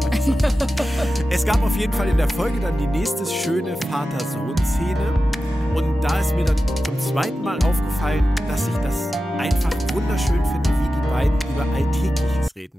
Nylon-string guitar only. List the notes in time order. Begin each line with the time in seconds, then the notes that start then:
Already playing: C3 D#3 A#3 D4
0.78 D#3 A#3 D4
1.54 G2
1.92 F3 A#3 D4
2.30 A#3
3.82 C#3
4.57 C3
4.95 D#3
5.33 A#3
6.09 D#3
6.47 D#3
7.61 G2
7.99 F3
8.37 G#3
8.58 A#3
9.13 F3
9.51 F3
9.89 C#3
10.65 C3
11.03 D#3
11.41 A#3
12.17 D#3